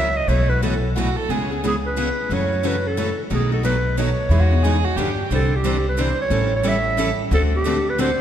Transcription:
Already playing: upright bass C#2, clarinet E5
0.16 clarinet D#5
0.28 upright bass B1, steel-string acoustic guitar B2 E3 A3 E4 F#4 B4, clarinet C#5
0.49 steel-string acoustic guitar A3 E4 F#4, clarinet B4
0.62 steel-string acoustic guitar B2 E3 A3 E4 F#4 B4, clarinet A4
0.96 steel-string acoustic guitar B2 E3 A3 E4 F#4 B4, violin F#4
1.16 violin A4
1.29 upright bass C#2, steel-string acoustic guitar C#3 E3 G#3 B3 C#4 E4 G#4, violin G#4
1.51 steel-string acoustic guitar B3 C#4 G#4
1.64 steel-string acoustic guitar C#3 E3 G#3 B3 C#4 E4 G#4, clarinet G#4
1.86 clarinet B4
1.97 steel-string acoustic guitar C#3 E3 G#3 B3 C#4 E4 G#4
2.29 upright bass F#2, steel-string acoustic guitar C#3 E3 F#3 A3 C#4 E4 F#4 A4, clarinet C#5
2.52 steel-string acoustic guitar A3 C#4 F#4
2.63 steel-string acoustic guitar C#3 E3 F#3 A3 C#4 E4 F#4 A4, clarinet B4
2.87 clarinet A4
2.97 steel-string acoustic guitar C#3 E3 F#3 A3 C#4 E4 F#4 A4
3.30 upright bass B1, steel-string acoustic guitar B2 D#3 F#3 A3 B3 D#4 F#4 A4, clarinet G#4
3.52 steel-string acoustic guitar A3 D#4 F#4, clarinet A4
3.63 steel-string acoustic guitar B2 D#3 F#3 A3 B3 D#4 F#4 A4, clarinet B4
3.97 steel-string acoustic guitar B2 D#3 F#3 A3 B3 D#4 F#4 A4, clarinet C#5
4.29 upright bass E2, steel-string acoustic guitar E3 G#3 B3 D#4 G#4, violin E4
4.40 violin F#4
4.51 steel-string acoustic guitar B3 D#4 G#4
4.63 steel-string acoustic guitar E3 G#3 B3 D#4 G#4, violin G#4
4.85 violin F#4
4.96 upright bass G2, steel-string acoustic guitar D3 F3 B3 D4 G4, violin G4
5.30 upright bass C2, steel-string acoustic guitar C3 D3 E3 G3 C4 D4 E4 C5
5.35 clarinet A4
5.56 clarinet G4
5.64 steel-string acoustic guitar C3 D3 E3 G3 C4 D4 E4 C5
5.89 clarinet B4
5.97 steel-string acoustic guitar C3 D3 E3 G3 C4 D4 E4 C5
6.02 clarinet C5
6.21 clarinet C#5
6.30 upright bass A1, steel-string acoustic guitar E3 G3 C#4 E4 A4
6.56 clarinet C#5
6.64 steel-string acoustic guitar E3 G3 C#4 E4 A4, clarinet E5
6.97 steel-string acoustic guitar E3 G3 C#4 E4 A4
7.31 upright bass D2, steel-string acoustic guitar D3 A3 C4 F#4 A4, clarinet A4
7.56 clarinet G4
7.66 steel-string acoustic guitar D3 A3 C4 F#4 A4
7.90 clarinet B4
7.98 steel-string acoustic guitar D3 A3 C4 F#4 A4, clarinet C5

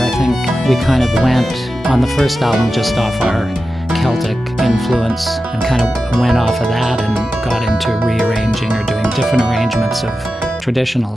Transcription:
Already playing: steel-string acoustic guitar E3 G#3 B3 E4, fiddle A5
0.13 upright bass B1, steel-string acoustic guitar B2, fiddle G#5
0.31 fiddle F#5
0.46 steel-string acoustic guitar E3 G#3 B3 E4, five-string banjo B3 E4, fiddle E5
0.64 steel-string acoustic guitar B3 E4, fiddle D5
0.81 upright bass E1, steel-string acoustic guitar E2, fiddle E5
1.00 fiddle D5
1.15 steel-string acoustic guitar E3 G#3 B3 E4, five-string banjo B3 E4, fiddle C#5
1.33 fiddle C5
1.50 upright bass B1, steel-string acoustic guitar B2, fiddle B4
1.68 fiddle E4
1.84 upright bass C#2, steel-string acoustic guitar C#3, five-string banjo B3 E4, fiddle G#4
2.02 fiddle B4
2.18 upright bass D2, steel-string acoustic guitar D3, fiddle A4
2.36 fiddle A#4
2.52 steel-string acoustic guitar D3 A3 D4 F#4, five-string banjo A3 D4 F#4, fiddle B4
2.70 fiddle D5
2.87 upright bass A1, steel-string acoustic guitar G#2
3.21 steel-string acoustic guitar F#2, five-string banjo A3 D4 F#4
3.56 steel-string acoustic guitar E2, upright bass E2
3.89 steel-string acoustic guitar E3 G#3 B3 E4, five-string banjo B3 E4
4.24 upright bass B1, steel-string acoustic guitar B2
4.58 steel-string acoustic guitar E3 G#3 B3 E4, five-string banjo B3 E4
4.92 upright bass E2, five-string banjo E4
5.10 five-string banjo B3
5.26 five-string banjo E4
5.44 five-string banjo B3
5.61 upright bass B1, five-string banjo E4, steel-string acoustic guitar E5
5.79 five-string banjo E4, steel-string acoustic guitar F#5
5.95 five-string banjo E4, steel-string acoustic guitar D5
6.12 five-string banjo B3, steel-string acoustic guitar C#5
6.29 upright bass E2, five-string banjo E4, steel-string acoustic guitar B4
6.47 five-string banjo E4, steel-string acoustic guitar A4
6.64 five-string banjo E4, steel-string acoustic guitar G#4
6.81 five-string banjo E4, steel-string acoustic guitar F#4
6.98 upright bass B1, five-string banjo E4, steel-string acoustic guitar G#4
7.16 five-string banjo E3, steel-string acoustic guitar B4
7.32 five-string banjo E4, steel-string acoustic guitar C#5
7.50 five-string banjo E4, steel-string acoustic guitar B4
7.67 upright bass E2, five-string banjo E4
7.85 five-string banjo E4
8.02 five-string banjo E4
8.19 five-string banjo E4, steel-string acoustic guitar A#4
8.36 upright bass B1, five-string banjo E4, steel-string acoustic guitar B4
8.53 five-string banjo E3, steel-string acoustic guitar C5
8.70 five-string banjo E4, steel-string acoustic guitar C#5
8.88 five-string banjo E4, steel-string acoustic guitar D5
9.04 upright bass E2, five-string banjo A3, steel-string acoustic guitar E5
9.11 five-string banjo B3
9.22 five-string banjo E4, steel-string acoustic guitar D5
9.38 five-string banjo B3, steel-string acoustic guitar F#5
9.56 five-string banjo E4, steel-string acoustic guitar E5
9.73 upright bass B1, five-string banjo E4, steel-string acoustic guitar D5
9.91 five-string banjo B3
10.08 five-string banjo E4
10.25 five-string banjo E4, steel-string acoustic guitar C#5
10.42 upright bass E2, five-string banjo E4, steel-string acoustic guitar B4

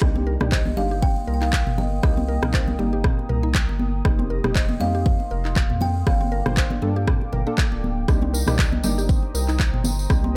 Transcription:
0.01 analog synth bass C2, analog synth pad A#3 G5 C6 D#6, synth stab A#3 D4 D#4 G4, synth arpeggio sound C4, kick, cross-stick, muted conga
0.15 synth arpeggio sound C4, high conga
0.27 synth arpeggio sound A#4
0.40 analog synth bass C2, synth stab A#3 D4 D#4 G4, cross-stick, mid tom, muted conga, high conga, low conga
0.52 synth arpeggio sound C5, kalimba D#5, kick, clap
0.65 high conga, low conga
0.77 analog synth bass G1, synth arpeggio sound G3, synth stab A#3 D4 D#4 G4, kalimba F5, muted conga, high conga
0.91 synth arpeggio sound G4
1.02 synth arpeggio sound C4, kalimba G5, kick
1.16 muted conga
1.27 analog synth bass C2, synth arpeggio sound A#4
1.34 kalimba G5
1.41 synth arpeggio sound D#4, kalimba F5, clap
1.53 kick, clap
1.67 analog synth bass G1, mid tom, muted conga
1.78 kalimba D#5, high conga, low conga
2.03 analog synth bass C2, synth stab A#3 C4 D#4 G4, synth arpeggio sound C4, kalimba D#5, analog synth pad A#5, kick, cross-stick, muted conga
2.17 synth arpeggio sound C4, high conga
2.28 synth arpeggio sound A#4
2.42 analog synth bass C2, synth stab A#3 C4 D#4 A#4, cross-stick, mid tom, muted conga, high conga, low conga
2.54 synth arpeggio sound C5, kick, clap
2.68 high conga, low conga
2.79 analog synth bass G1, synth arpeggio sound G3, synth stab A#3 C4 D#4 G4, muted conga, high conga
2.93 synth arpeggio sound G4
3.04 synth arpeggio sound C4, kick, cross-stick, mid tom
3.19 muted conga
3.29 analog synth bass C2, synth arpeggio sound A#4, mid tom
3.43 synth arpeggio sound D#4
3.55 kick, clap
3.69 analog synth bass G1, muted conga
3.79 high conga
4.05 analog synth bass F1, synth stab A#3 C4 D#4 G4, synth arpeggio sound C4, analog synth pad F5 C6, kick, cross-stick, muted conga
4.19 synth arpeggio sound C4, high conga
4.30 synth arpeggio sound A#4
4.44 analog synth bass F1, synth stab A#3 C4 D#4 G4, cross-stick, mid tom, muted conga, high conga, low conga
4.55 synth arpeggio sound C5, kalimba D#5, kick, clap
4.69 high conga, low conga
4.80 analog synth bass F2, synth arpeggio sound G3, synth stab A#3 C4 D#4 G4, kalimba F5, muted conga, high conga
4.95 synth arpeggio sound G4
5.06 synth arpeggio sound C4, kick
5.20 muted conga
5.31 analog synth bass F1, synth arpeggio sound A#4
5.45 synth arpeggio sound D#4, clap
5.56 kick, clap
5.70 analog synth bass F2, mid tom, muted conga
5.81 kalimba G5, high conga, low conga
6.06 analog synth bass G1, synth stab A#3 D4 F4 A4, synth arpeggio sound C4, kalimba F5, analog synth pad G5 D6, kick, cross-stick, muted conga
6.21 synth arpeggio sound C4, high conga
6.32 synth arpeggio sound A#4
6.46 analog synth bass G1, synth stab A#3 D4 F4 C5, cross-stick, mid tom, muted conga, high conga, low conga
6.57 synth arpeggio sound C5, kick, clap
6.70 high conga, low conga
6.82 analog synth bass G2, synth arpeggio sound G3, synth stab A#3 D4 F4 A4, muted conga, high conga
6.96 synth arpeggio sound G4
7.08 synth arpeggio sound C4, kick, cross-stick, mid tom
7.22 muted conga
7.33 analog synth bass G1, synth arpeggio sound A#4, mid tom, low conga
7.47 synth stab A#3 D4 F4 A4, synth arpeggio sound D4
7.58 kick, clap
7.72 analog synth bass D1, muted conga
7.84 high conga
8.08 analog synth bass C2, synth stab A#3 D4 D#4 G4, synth arpeggio sound C4, analog synth pad C5 A#5 D#6, kick, cross-stick, tambourine, muted conga
8.22 synth arpeggio sound C4, high conga
8.34 synth arpeggio sound A#4, tambourine
8.47 analog synth bass C2, synth stab A#3 D4 D#4 G4, cross-stick, mid tom, tambourine, muted conga, high conga, low conga
8.59 synth arpeggio sound G3, kick, clap, tambourine
8.72 high conga, low conga
8.83 analog synth bass G1, synth arpeggio sound G3, synth stab A#3 D4 D#4 G4, tambourine, muted conga, high conga
8.98 synth arpeggio sound G4, tambourine
9.09 synth arpeggio sound C4, kick, tambourine
9.23 muted conga
9.34 analog synth bass C2, synth arpeggio sound A#4, tambourine
9.48 synth arpeggio sound D#4, clap, tambourine
9.60 kick, clap, tambourine
9.74 analog synth bass G1, mid tom, muted conga
9.84 tambourine, high conga, low conga
9.99 tambourine
10.10 analog synth bass C2, synth stab A#3 D4 D#4 G4, synth arpeggio sound C4, kick, cross-stick, tambourine, muted conga
10.24 synth arpeggio sound C4, high conga

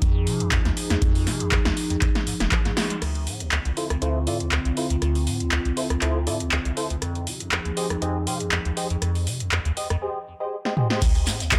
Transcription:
Already playing: analog synth pad F3 D#4 G#4
0.02 acid bass F2, kick, closed hi-hat
0.27 acid bass C3, open hi-hat
0.40 acid bass F2, closed hi-hat
0.52 acid bass F2, kick, clap, closed hi-hat
0.65 acid bass D#2, snare, closed hi-hat
0.77 open hi-hat
0.90 acid bass F2, snare, closed hi-hat
1.02 acid bass F2, kick, closed hi-hat
1.15 open hi-hat
1.27 acid bass C3, snare, open hi-hat
1.40 acid bass F2, closed hi-hat
1.52 acid bass F2, kick, clap, closed hi-hat
1.65 acid bass D#2, snare, closed hi-hat
1.77 open hi-hat
1.90 acid bass F2, closed hi-hat
2.02 acid bass F2, kick, clap, closed hi-hat
2.15 snare, closed hi-hat
2.27 acid bass G#2, open hi-hat
2.40 acid bass F1, snare, closed hi-hat
2.52 acid bass F3, kick, clap, closed hi-hat
2.65 acid bass G#2, snare, closed hi-hat
2.77 snare, open hi-hat
2.90 acid bass G#3, closed hi-hat
3.02 acid bass D2, analog synth pad D3 C4 F4, cross-stick, closed hi-hat, crash
3.15 closed hi-hat
3.27 acid bass A2, open hi-hat
3.40 acid bass D2, closed hi-hat
3.52 acid bass D2, clap, closed hi-hat
3.65 acid bass C2, closed hi-hat
3.77 synth stab E4 F4 A4 C5, open hi-hat
3.90 acid bass D2, cross-stick, closed hi-hat
4.02 acid bass D2, synth stab E4 F4 A4 C5, closed hi-hat
4.27 acid bass A2, synth stab E4 F4 A4 D5, open hi-hat
4.40 acid bass D2, closed hi-hat
4.52 acid bass D2, clap, closed hi-hat
4.65 acid bass C2, closed hi-hat
4.77 synth stab E4 F4 A4 C5, open hi-hat
4.90 acid bass D2, closed hi-hat
5.02 acid bass D2, cross-stick, closed hi-hat
5.15 open hi-hat
5.27 acid bass A2, open hi-hat
5.40 acid bass D2, closed hi-hat
5.52 acid bass D2, clap, closed hi-hat
5.65 acid bass C2, closed hi-hat
5.77 synth stab E4 F4 A4 C5, open hi-hat
5.90 acid bass D2, cross-stick, closed hi-hat
6.02 acid bass D2, synth stab E4 F4 A4 C5, clap, closed hi-hat
6.27 acid bass A2, synth stab E4 F4 A4 D5, open hi-hat
6.40 acid bass D2, closed hi-hat
6.52 acid bass D2, clap, closed hi-hat
6.65 acid bass C2, closed hi-hat
6.77 synth stab E4 F4 A4 C5, open hi-hat
6.90 acid bass D2, closed hi-hat
7.02 acid bass F2, analog synth pad F3 D#4 G#4, cross-stick, closed hi-hat
7.15 closed hi-hat
7.27 acid bass C3, open hi-hat
7.40 acid bass F2, closed hi-hat
7.52 acid bass F2, clap, closed hi-hat
7.65 acid bass D#2, closed hi-hat
7.77 synth stab G4 G#4 C5 D#5, open hi-hat
7.90 acid bass F2, cross-stick, closed hi-hat
8.02 acid bass F2, synth stab G4 G#4 C5 D#5, closed hi-hat
8.27 acid bass C3, synth stab G4 G#4 C5 F5, open hi-hat
8.40 acid bass F2, closed hi-hat
8.52 acid bass F2, clap, closed hi-hat
8.65 acid bass D#2, closed hi-hat
8.77 synth stab G4 G#4 C5 D#5, open hi-hat
8.90 acid bass F2, closed hi-hat
9.02 acid bass F2, cross-stick, closed hi-hat
9.15 open hi-hat
9.27 acid bass C3, open hi-hat
9.40 acid bass F2, closed hi-hat
9.52 acid bass F2, clap, closed hi-hat
9.65 acid bass D#2, closed hi-hat
9.77 synth stab G4 G#4 C5 D#5, open hi-hat
9.90 acid bass F2, cross-stick, closed hi-hat
10.02 synth stab G4 G#4 C5 D#5
10.40 synth stab G4 G#4 C5 D#5
10.65 synth stab G4 G#4 C5 D#5, snare
10.77 synth stab G4 G#4 C5 D#5, mid tom
10.90 synth stab G4 G#4 C5 D#5, snare
11.02 acid bass D2, analog synth pad D3 C4 F4, kick, closed hi-hat, crash, shekere
11.15 closed hi-hat, shekere
11.27 acid bass A2, snare, open hi-hat, shekere
11.40 acid bass D2, closed hi-hat, shekere
11.52 acid bass D2, kick, clap, closed hi-hat, shekere

